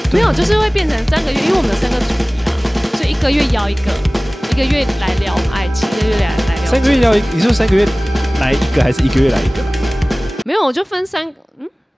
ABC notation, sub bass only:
X:1
M:4/4
L:1/16
Q:1/4=161
K:Aphr
V:1 name="Sub bass" clef=bass
G,,,6 B,,,4 F,,,4 z2 | G,,,6 B,,,4 D,, B,,,3 z2 | A,,,6 C,,4 G,,,4 z2 | A,,,6 C,,4 E,,, C,,3 z2 |
A,,,6 C,,4 G,,,4 z2 | A,,,6 C,,4 E,,, C,,3 z2 | G,,,6 B,,,4 F,,,4 z2 |]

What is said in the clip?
没有，就是会变成三个月，因为我们有三个主题啊，所以一个月邀一个，一个月来聊我们爱情，一个月来来聊三个月哲学邀一个，你说三个月来一个，还是一个月来一个啦？没有，我就分三嗯，